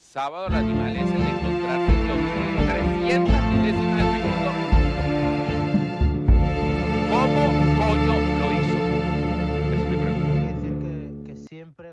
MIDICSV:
0, 0, Header, 1, 9, 480
1, 0, Start_track
1, 0, Key_signature, -1, "minor"
1, 0, Tempo, 466200
1, 503, Time_signature, 3, 2, 24, 8
1, 3865, Tempo, 491803
1, 5305, Tempo, 527704
1, 6265, Tempo, 546946
1, 10817, End_track
2, 0, Start_track
2, 0, Title_t, "Violin section"
2, 0, Program_c, 0, 48
2, 514, Note_on_c, 0, 81, 47
2, 3344, Note_off_c, 0, 81, 0
2, 3386, Note_on_c, 0, 81, 68
2, 6019, Note_off_c, 0, 81, 0
2, 6275, Note_on_c, 0, 81, 73
2, 9818, Note_off_c, 0, 81, 0
2, 10817, End_track
3, 0, Start_track
3, 0, Title_t, "Violin section"
3, 0, Program_c, 1, 48
3, 518, Note_on_c, 1, 77, 42
3, 523, Note_on_c, 1, 69, 52
3, 737, Note_off_c, 1, 69, 0
3, 751, Note_on_c, 1, 62, 35
3, 834, Note_off_c, 1, 62, 0
3, 994, Note_on_c, 1, 65, 38
3, 1076, Note_off_c, 1, 65, 0
3, 1227, Note_on_c, 1, 69, 55
3, 1448, Note_off_c, 1, 69, 0
3, 1457, Note_on_c, 1, 62, 45
3, 1539, Note_off_c, 1, 62, 0
3, 1940, Note_on_c, 1, 69, 56
3, 2163, Note_off_c, 1, 69, 0
3, 2189, Note_on_c, 1, 62, 50
3, 2271, Note_off_c, 1, 62, 0
3, 2423, Note_on_c, 1, 65, 56
3, 2505, Note_off_c, 1, 65, 0
3, 2658, Note_on_c, 1, 69, 62
3, 2881, Note_off_c, 1, 69, 0
3, 2903, Note_on_c, 1, 62, 58
3, 2985, Note_off_c, 1, 62, 0
3, 3346, Note_off_c, 1, 77, 0
3, 3381, Note_on_c, 1, 69, 76
3, 3384, Note_on_c, 1, 77, 65
3, 3606, Note_off_c, 1, 69, 0
3, 3623, Note_on_c, 1, 60, 51
3, 3705, Note_off_c, 1, 60, 0
3, 3870, Note_on_c, 1, 65, 51
3, 3948, Note_off_c, 1, 65, 0
3, 4094, Note_on_c, 1, 69, 65
3, 4316, Note_off_c, 1, 69, 0
3, 4330, Note_on_c, 1, 60, 58
3, 4408, Note_off_c, 1, 60, 0
3, 4806, Note_on_c, 1, 69, 55
3, 5037, Note_off_c, 1, 69, 0
3, 5057, Note_on_c, 1, 62, 39
3, 5135, Note_off_c, 1, 62, 0
3, 5302, Note_on_c, 1, 65, 44
3, 5375, Note_off_c, 1, 65, 0
3, 5527, Note_on_c, 1, 69, 51
3, 5754, Note_off_c, 1, 69, 0
3, 5766, Note_on_c, 1, 62, 48
3, 5839, Note_off_c, 1, 62, 0
3, 6018, Note_off_c, 1, 77, 0
3, 6271, Note_on_c, 1, 77, 68
3, 9816, Note_off_c, 1, 77, 0
3, 10817, End_track
4, 0, Start_track
4, 0, Title_t, "French horn section"
4, 0, Program_c, 2, 60
4, 502, Note_on_c, 2, 57, 61
4, 948, Note_off_c, 2, 57, 0
4, 975, Note_on_c, 2, 65, 65
4, 1439, Note_off_c, 2, 65, 0
4, 1451, Note_on_c, 2, 65, 79
4, 1925, Note_off_c, 2, 65, 0
4, 1935, Note_on_c, 2, 64, 90
4, 2652, Note_on_c, 2, 62, 88
4, 2656, Note_off_c, 2, 64, 0
4, 2888, Note_on_c, 2, 65, 96
4, 2895, Note_off_c, 2, 62, 0
4, 3373, Note_on_c, 2, 57, 89
4, 3375, Note_off_c, 2, 65, 0
4, 3863, Note_off_c, 2, 57, 0
4, 3867, Note_on_c, 2, 65, 78
4, 4331, Note_on_c, 2, 64, 84
4, 4336, Note_off_c, 2, 65, 0
4, 4812, Note_off_c, 2, 64, 0
4, 4835, Note_on_c, 2, 62, 74
4, 6005, Note_off_c, 2, 62, 0
4, 6267, Note_on_c, 2, 62, 88
4, 9814, Note_off_c, 2, 62, 0
4, 10817, End_track
5, 0, Start_track
5, 0, Title_t, "Viola section"
5, 0, Program_c, 3, 48
5, 498, Note_on_c, 3, 53, 49
5, 946, Note_off_c, 3, 53, 0
5, 970, Note_on_c, 3, 55, 51
5, 1445, Note_off_c, 3, 55, 0
5, 1459, Note_on_c, 3, 53, 57
5, 1934, Note_on_c, 3, 57, 67
5, 1939, Note_off_c, 3, 53, 0
5, 2416, Note_off_c, 3, 57, 0
5, 2418, Note_on_c, 3, 55, 68
5, 3379, Note_off_c, 3, 55, 0
5, 3380, Note_on_c, 3, 53, 68
5, 3857, Note_off_c, 3, 53, 0
5, 3866, Note_on_c, 3, 57, 69
5, 4335, Note_off_c, 3, 57, 0
5, 4337, Note_on_c, 3, 55, 63
5, 4812, Note_on_c, 3, 53, 57
5, 4815, Note_off_c, 3, 55, 0
5, 5994, Note_off_c, 3, 53, 0
5, 6269, Note_on_c, 3, 69, 75
5, 9815, Note_off_c, 3, 69, 0
5, 10817, End_track
6, 0, Start_track
6, 0, Title_t, "Cello section"
6, 0, Program_c, 4, 48
6, 501, Note_on_c, 4, 45, 47
6, 948, Note_off_c, 4, 45, 0
6, 985, Note_on_c, 4, 53, 61
6, 1453, Note_off_c, 4, 53, 0
6, 1465, Note_on_c, 4, 53, 61
6, 1933, Note_off_c, 4, 53, 0
6, 1943, Note_on_c, 4, 52, 70
6, 2660, Note_off_c, 4, 52, 0
6, 2660, Note_on_c, 4, 50, 73
6, 2899, Note_off_c, 4, 50, 0
6, 2905, Note_on_c, 4, 53, 75
6, 3383, Note_off_c, 4, 53, 0
6, 3391, Note_on_c, 4, 45, 70
6, 3863, Note_off_c, 4, 45, 0
6, 3874, Note_on_c, 4, 53, 78
6, 4330, Note_off_c, 4, 53, 0
6, 4337, Note_on_c, 4, 52, 69
6, 4809, Note_on_c, 4, 50, 60
6, 4815, Note_off_c, 4, 52, 0
6, 6016, Note_off_c, 4, 50, 0
6, 6261, Note_on_c, 4, 53, 67
6, 9811, Note_off_c, 4, 53, 0
6, 10817, End_track
7, 0, Start_track
7, 0, Title_t, "Timpani"
7, 0, Program_c, 5, 47
7, 497, Note_on_c, 5, 50, 56
7, 1178, Note_off_c, 5, 50, 0
7, 4816, Note_on_c, 5, 50, 30
7, 4876, Note_off_c, 5, 50, 0
7, 4887, Note_on_c, 5, 50, 32
7, 4951, Note_off_c, 5, 50, 0
7, 4962, Note_on_c, 5, 50, 35
7, 5029, Note_off_c, 5, 50, 0
7, 5041, Note_on_c, 5, 50, 36
7, 5104, Note_off_c, 5, 50, 0
7, 5116, Note_on_c, 5, 50, 39
7, 5181, Note_off_c, 5, 50, 0
7, 5193, Note_on_c, 5, 50, 38
7, 5263, Note_off_c, 5, 50, 0
7, 5275, Note_on_c, 5, 50, 40
7, 5337, Note_off_c, 5, 50, 0
7, 5430, Note_on_c, 5, 50, 51
7, 5493, Note_off_c, 5, 50, 0
7, 5504, Note_on_c, 5, 50, 56
7, 5573, Note_off_c, 5, 50, 0
7, 5584, Note_on_c, 5, 50, 57
7, 5651, Note_off_c, 5, 50, 0
7, 5662, Note_on_c, 5, 50, 63
7, 5731, Note_off_c, 5, 50, 0
7, 5742, Note_on_c, 5, 50, 68
7, 5801, Note_off_c, 5, 50, 0
7, 5812, Note_on_c, 5, 50, 75
7, 5877, Note_off_c, 5, 50, 0
7, 5888, Note_on_c, 5, 50, 74
7, 5955, Note_off_c, 5, 50, 0
7, 5966, Note_on_c, 5, 50, 77
7, 6033, Note_off_c, 5, 50, 0
7, 6044, Note_on_c, 5, 50, 90
7, 6124, Note_off_c, 5, 50, 0
7, 6135, Note_on_c, 5, 50, 95
7, 6210, Note_off_c, 5, 50, 0
7, 6254, Note_on_c, 5, 50, 80
7, 6312, Note_off_c, 5, 50, 0
7, 6316, Note_on_c, 5, 50, 78
7, 6374, Note_off_c, 5, 50, 0
7, 6376, Note_on_c, 5, 50, 76
7, 6434, Note_off_c, 5, 50, 0
7, 6440, Note_on_c, 5, 50, 69
7, 6497, Note_off_c, 5, 50, 0
7, 6497, Note_on_c, 5, 50, 78
7, 6554, Note_off_c, 5, 50, 0
7, 6555, Note_on_c, 5, 50, 81
7, 6613, Note_off_c, 5, 50, 0
7, 6614, Note_on_c, 5, 50, 81
7, 6671, Note_off_c, 5, 50, 0
7, 6671, Note_on_c, 5, 50, 75
7, 6728, Note_off_c, 5, 50, 0
7, 6728, Note_on_c, 5, 50, 82
7, 6786, Note_off_c, 5, 50, 0
7, 6790, Note_on_c, 5, 50, 74
7, 6847, Note_off_c, 5, 50, 0
7, 6847, Note_on_c, 5, 50, 81
7, 6905, Note_off_c, 5, 50, 0
7, 6906, Note_on_c, 5, 50, 75
7, 6962, Note_off_c, 5, 50, 0
7, 6962, Note_on_c, 5, 50, 85
7, 7019, Note_off_c, 5, 50, 0
7, 7019, Note_on_c, 5, 50, 72
7, 7077, Note_off_c, 5, 50, 0
7, 7078, Note_on_c, 5, 50, 79
7, 7136, Note_off_c, 5, 50, 0
7, 7141, Note_on_c, 5, 50, 79
7, 7195, Note_off_c, 5, 50, 0
7, 7195, Note_on_c, 5, 50, 83
7, 7252, Note_off_c, 5, 50, 0
7, 7253, Note_on_c, 5, 50, 78
7, 7307, Note_off_c, 5, 50, 0
7, 7307, Note_on_c, 5, 50, 82
7, 7365, Note_off_c, 5, 50, 0
7, 7366, Note_on_c, 5, 50, 79
7, 7424, Note_off_c, 5, 50, 0
7, 7425, Note_on_c, 5, 50, 84
7, 7483, Note_off_c, 5, 50, 0
7, 7483, Note_on_c, 5, 50, 74
7, 7538, Note_off_c, 5, 50, 0
7, 7538, Note_on_c, 5, 50, 74
7, 7596, Note_off_c, 5, 50, 0
7, 7598, Note_on_c, 5, 50, 70
7, 7656, Note_off_c, 5, 50, 0
7, 7656, Note_on_c, 5, 50, 76
7, 7710, Note_off_c, 5, 50, 0
7, 7710, Note_on_c, 5, 50, 72
7, 7766, Note_off_c, 5, 50, 0
7, 7766, Note_on_c, 5, 50, 81
7, 7821, Note_off_c, 5, 50, 0
7, 7821, Note_on_c, 5, 50, 72
7, 7879, Note_off_c, 5, 50, 0
7, 7881, Note_on_c, 5, 50, 79
7, 7937, Note_off_c, 5, 50, 0
7, 7937, Note_on_c, 5, 50, 77
7, 7993, Note_off_c, 5, 50, 0
7, 7993, Note_on_c, 5, 50, 70
7, 8051, Note_off_c, 5, 50, 0
7, 8052, Note_on_c, 5, 50, 68
7, 8110, Note_off_c, 5, 50, 0
7, 8112, Note_on_c, 5, 50, 80
7, 8168, Note_off_c, 5, 50, 0
7, 8168, Note_on_c, 5, 50, 70
7, 8226, Note_off_c, 5, 50, 0
7, 8227, Note_on_c, 5, 50, 88
7, 8285, Note_off_c, 5, 50, 0
7, 8287, Note_on_c, 5, 50, 68
7, 8343, Note_off_c, 5, 50, 0
7, 8343, Note_on_c, 5, 50, 84
7, 8397, Note_off_c, 5, 50, 0
7, 8397, Note_on_c, 5, 50, 74
7, 8451, Note_off_c, 5, 50, 0
7, 8451, Note_on_c, 5, 50, 74
7, 8509, Note_off_c, 5, 50, 0
7, 8512, Note_on_c, 5, 50, 71
7, 8567, Note_off_c, 5, 50, 0
7, 8567, Note_on_c, 5, 50, 78
7, 8624, Note_off_c, 5, 50, 0
7, 8624, Note_on_c, 5, 50, 74
7, 8678, Note_off_c, 5, 50, 0
7, 8678, Note_on_c, 5, 50, 93
7, 8736, Note_off_c, 5, 50, 0
7, 8737, Note_on_c, 5, 50, 74
7, 8795, Note_off_c, 5, 50, 0
7, 8798, Note_on_c, 5, 50, 75
7, 8853, Note_off_c, 5, 50, 0
7, 8853, Note_on_c, 5, 50, 77
7, 8910, Note_off_c, 5, 50, 0
7, 8910, Note_on_c, 5, 50, 82
7, 8968, Note_off_c, 5, 50, 0
7, 8968, Note_on_c, 5, 50, 68
7, 9023, Note_off_c, 5, 50, 0
7, 9023, Note_on_c, 5, 50, 82
7, 9079, Note_off_c, 5, 50, 0
7, 9079, Note_on_c, 5, 50, 73
7, 9135, Note_off_c, 5, 50, 0
7, 9135, Note_on_c, 5, 50, 83
7, 9193, Note_off_c, 5, 50, 0
7, 9198, Note_on_c, 5, 50, 71
7, 9256, Note_off_c, 5, 50, 0
7, 9256, Note_on_c, 5, 50, 81
7, 9314, Note_off_c, 5, 50, 0
7, 9319, Note_on_c, 5, 50, 75
7, 9377, Note_off_c, 5, 50, 0
7, 9377, Note_on_c, 5, 50, 81
7, 9434, Note_off_c, 5, 50, 0
7, 9434, Note_on_c, 5, 50, 76
7, 9492, Note_off_c, 5, 50, 0
7, 9493, Note_on_c, 5, 50, 76
7, 9551, Note_off_c, 5, 50, 0
7, 9554, Note_on_c, 5, 50, 74
7, 9612, Note_off_c, 5, 50, 0
7, 9615, Note_on_c, 5, 50, 82
7, 9672, Note_off_c, 5, 50, 0
7, 9672, Note_on_c, 5, 50, 76
7, 9726, Note_off_c, 5, 50, 0
7, 9726, Note_on_c, 5, 50, 71
7, 9784, Note_off_c, 5, 50, 0
7, 9784, Note_on_c, 5, 50, 72
7, 9839, Note_off_c, 5, 50, 0
7, 9839, Note_on_c, 5, 50, 88
7, 9894, Note_off_c, 5, 50, 0
7, 9894, Note_on_c, 5, 50, 73
7, 9952, Note_off_c, 5, 50, 0
7, 9954, Note_on_c, 5, 50, 79
7, 10012, Note_off_c, 5, 50, 0
7, 10016, Note_on_c, 5, 50, 71
7, 10074, Note_off_c, 5, 50, 0
7, 10077, Note_on_c, 5, 50, 77
7, 10134, Note_off_c, 5, 50, 0
7, 10135, Note_on_c, 5, 50, 83
7, 10193, Note_off_c, 5, 50, 0
7, 10817, End_track
8, 0, Start_track
8, 0, Title_t, "Double bass section"
8, 0, Program_c, 6, 48
8, 498, Note_on_c, 6, 38, 55
8, 581, Note_off_c, 6, 38, 0
8, 739, Note_on_c, 6, 38, 41
8, 822, Note_off_c, 6, 38, 0
8, 986, Note_on_c, 6, 38, 40
8, 1068, Note_off_c, 6, 38, 0
8, 1221, Note_on_c, 6, 38, 60
8, 1303, Note_off_c, 6, 38, 0
8, 1456, Note_on_c, 6, 38, 43
8, 1539, Note_off_c, 6, 38, 0
8, 1943, Note_on_c, 6, 38, 68
8, 2025, Note_off_c, 6, 38, 0
8, 2189, Note_on_c, 6, 38, 53
8, 2271, Note_off_c, 6, 38, 0
8, 2428, Note_on_c, 6, 38, 52
8, 2511, Note_off_c, 6, 38, 0
8, 2667, Note_on_c, 6, 38, 68
8, 2750, Note_off_c, 6, 38, 0
8, 2900, Note_on_c, 6, 38, 50
8, 2982, Note_off_c, 6, 38, 0
8, 3387, Note_on_c, 6, 41, 76
8, 3470, Note_off_c, 6, 41, 0
8, 3620, Note_on_c, 6, 41, 55
8, 3702, Note_off_c, 6, 41, 0
8, 3860, Note_on_c, 6, 41, 54
8, 3939, Note_off_c, 6, 41, 0
8, 4099, Note_on_c, 6, 41, 70
8, 4177, Note_off_c, 6, 41, 0
8, 4335, Note_on_c, 6, 41, 49
8, 4413, Note_off_c, 6, 41, 0
8, 4808, Note_on_c, 6, 38, 60
8, 4886, Note_off_c, 6, 38, 0
8, 5050, Note_on_c, 6, 38, 42
8, 5128, Note_off_c, 6, 38, 0
8, 5293, Note_on_c, 6, 38, 45
8, 5367, Note_off_c, 6, 38, 0
8, 5527, Note_on_c, 6, 38, 61
8, 5600, Note_off_c, 6, 38, 0
8, 5769, Note_on_c, 6, 38, 42
8, 5842, Note_off_c, 6, 38, 0
8, 6257, Note_on_c, 6, 38, 76
8, 9809, Note_off_c, 6, 38, 0
8, 10817, End_track
9, 0, Start_track
9, 0, Title_t, "Taiko and cinematic ensemble drums"
9, 501, Note_on_c, 9, 41, 53
9, 604, Note_off_c, 9, 41, 0
9, 1938, Note_on_c, 9, 41, 85
9, 2041, Note_off_c, 9, 41, 0
9, 2662, Note_on_c, 9, 41, 79
9, 2765, Note_off_c, 9, 41, 0
9, 3381, Note_on_c, 9, 41, 91
9, 3484, Note_off_c, 9, 41, 0
9, 4102, Note_on_c, 9, 41, 75
9, 4199, Note_off_c, 9, 41, 0
9, 4810, Note_on_c, 9, 41, 90
9, 4907, Note_off_c, 9, 41, 0
9, 5537, Note_on_c, 9, 45, 73
9, 5628, Note_off_c, 9, 45, 0
9, 5772, Note_on_c, 9, 48, 80
9, 5863, Note_off_c, 9, 48, 0
9, 6013, Note_on_c, 9, 43, 90
9, 6104, Note_off_c, 9, 43, 0
9, 6264, Note_on_c, 9, 41, 102
9, 6352, Note_off_c, 9, 41, 0
9, 10817, End_track
0, 0, End_of_file